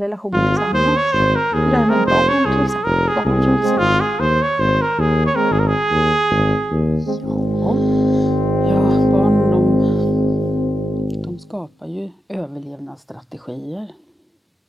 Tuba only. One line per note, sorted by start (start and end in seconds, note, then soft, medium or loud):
0.33 0.55 G#1 medium
0.72 0.94 D#2 medium
1.13 1.35 G#1 medium
1.53 1.82 D#2 medium
2.05 2.27 F1 medium
2.45 2.67 C2 medium
2.85 3.07 F1 medium
3.25 3.54 C2 medium
3.78 4.00 G#1 medium
4.18 4.40 D#2 medium
4.58 4.80 G#1 medium
4.98 5.27 D#2 medium
5.50 5.72 G#1 loud
5.91 6.13 D#2 medium
6.31 6.52 G#1 medium
6.70 6.99 D#2 medium
7.23 11.27 G#1 medium